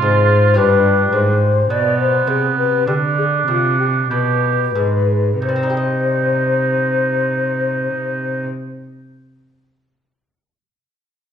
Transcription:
Already playing: C4 F4 G#4
0.01 G#2 C5
0.54 G2 D4 F4 G4 B4
1.13 G#2 C5
1.69 B2 B3 D5
1.99 C5
2.27 C3 G#4
2.57 B4
2.86 D3 D4 G4
3.17 G#4
3.47 C3 F4
3.78 G4
4.10 B2 G4 B4
4.75 G#2
5.41 C3 D#4 C5
5.49 G3
5.56 C4
5.63 D#4
5.70 G4
5.77 D#5

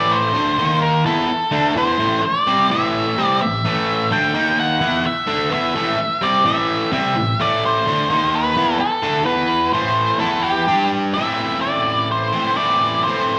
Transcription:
Already playing: A2 E3 A3 D5
0.12 C5
0.34 D3 A3 D4
0.59 D#3 A#3 D#4
0.82 A#4
1.06 E3 B3 E4 A4
1.28 muted overdriven electric guitar stroke
1.51 D3 A3 D4
1.76 E3 B3 E4 C5
1.99 A2 E3 A3
2.23 D5, muted overdriven electric guitar stroke
2.47 C3 G3 C4
2.70 A2 E3 A3 E5
3.17 C3 G3 C4
3.25 D5
3.41 A2 E3 E5
3.65 A2 E3 A3
4.11 D3 A3 D4 G5
4.34 D#3 A#3 D#4
4.60 F#5
4.81 E3 B3 E4
5.05 E5, muted overdriven electric guitar stroke
5.27 D3 A3 D4
5.50 E3 B3 E4 E5
5.75 A2 E3 A3
5.99 muted overdriven electric guitar stroke
6.22 C3 G3 C4 D5
6.45 A2 E3 A3 E5
6.92 C3 G3 C4 E5
7.16 A2 E3
7.40 A2 E3 A3 D5
7.66 C5
7.87 D3 A3 D4
8.10 D#3 A#3 D#4
8.35 B4
8.57 E3 B3 E4
8.80 A4, muted overdriven electric guitar stroke
9.03 D3 A3 D4
9.25 E3 B3 E4 B4
9.73 A2 E3 A3 C5
10.19 E3 B3 E4 A4
10.42 G4
10.68 G3 D4 G4
11.14 A2 E3 A3 C4 E4 E5
11.61 D5
12.12 C5
12.33 A2 E3 A3 C4 E4
12.56 A2 E3 A3 C4 E4 D5
13.04 A2 E3 A3 C5
13.08 C4 E4

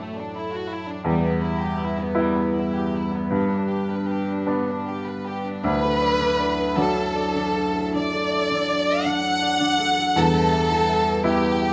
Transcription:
Already playing: A2 F#3 E4 A4
0.00 A3
0.17 D4
0.35 E4
0.52 F#4
0.71 E4
0.89 D4
1.04 E2 G3 E4 B4
1.24 B3
1.42 E4
1.61 G4
1.79 E4
1.98 B3
2.15 G3 B3 E4
2.37 B3
2.55 E4
2.75 G4
2.94 E4
3.13 B3
3.30 G2 B3 D4
3.51 D4
3.69 G4
3.89 B4
4.08 G4
4.27 D4
4.46 B3 D4
4.67 D4
4.87 G4
5.06 B4
5.26 G4
5.47 D4
5.63 D2 F#3 D4 E4 A4 B4
5.83 A4
6.01 D5
6.21 D4
6.40 D5
6.76 F#3 D4 A4
7.16 D5
7.36 D4
7.55 A4
7.75 A4
7.94 D4 D5
8.13 A4
8.33 D5
8.51 D4
8.69 D5
9.05 D4 F#5
9.42 D5
9.60 D4
9.78 A4
9.98 A4
10.16 E2 G3 E4 A4 B4
10.35 B4
10.52 E5
10.71 E4
10.89 E5
11.24 B3 E4 G4
11.61 E5

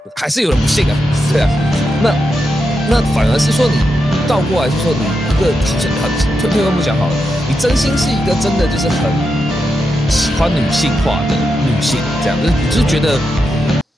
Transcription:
0.52 D1 D2 A2 D3 E3 A3, kick, crash
0.81 G1 D2 A2 D3, kick
1.12 A#1 D2 A2 D3, open hi-hat
1.42 D2 A2 D3 F5, kick
1.57 G5
1.71 D2 A2 D3 D5, snare, open hi-hat
1.87 G5
2.01 D2 A2 D3 F5, snare
2.17 G5
2.31 A#1 D2 A2 D3 D5, open hi-hat
2.46 G5
2.60 D2 A2 D3 F5
2.76 G5
2.91 D1 D2 A2 D3 D5, kick, open hi-hat
3.05 G5
3.21 G1 D2 A2 D3 D5, kick
3.51 A#1 D2 A2 D3, open hi-hat
3.81 D2 A2 D3, kick
4.10 D2 A2 D3, snare, open hi-hat
4.41 D2 A2 D3
4.71 A#1 D2 A2 D3, open hi-hat
5.00 D2 A2 D3 C5 F5
5.30 D1 D2 A2 D3 A4 D5, kick, open hi-hat
5.60 G1 D2 A2 D3 D5, kick
5.90 A#1 D2 A2 D3, open hi-hat
6.20 D2 A2 D3, kick
6.50 D2 A2 D3, snare, open hi-hat
6.80 D2 A2 D3
7.10 A#1 D2 A2 D3, open hi-hat
7.41 D2 A2 D3
7.70 D1 D2 A2 D3 D5, kick, open hi-hat
7.87 F5
8.00 G1 D2 A2 D3 G5
8.29 A#1 D2 A2 D3, open hi-hat
8.59 D2 A2 D3 D5, kick
8.76 F5
8.89 D2 A2 D3 G5, snare, open hi-hat
9.19 D2 A2 D3 F5
9.49 A#1 D2 A2 D3 D5, open hi-hat
9.79 D2 A2 D3
10.08 D1 D2 A2 D3 D4 C5, kick, crash
10.38 G1 D2 A2 D3 D5, kick
10.68 A#1 D2 A2 D3 F5, open hi-hat
10.98 D2 A2 D3, kick
11.02 F5
11.28 D2 A2 D3, snare, open hi-hat
11.57 D2 A2 D3, snare
11.88 A#1 D2 A2 D3 C5 F5, open hi-hat
12.17 D2 A2 D3 C5 F5
12.47 D1 D2 A2 D3 C5 F5, kick, open hi-hat
12.78 G1 D2 A2 D3 A4 D5, kick
13.07 A#1 D2 A2 D3 A4 D5, open hi-hat
13.36 D2 A2 D3 A4 D5, kick
13.66 D2 A2 D3 D5, snare, open hi-hat

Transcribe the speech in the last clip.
还是有人不信啊。是啊，是是。那那反而是说，你倒过来是说，你一个好像好退退一步讲好了，你真心是一个真的就是很喜欢女性化的女性，这样就是你就是觉得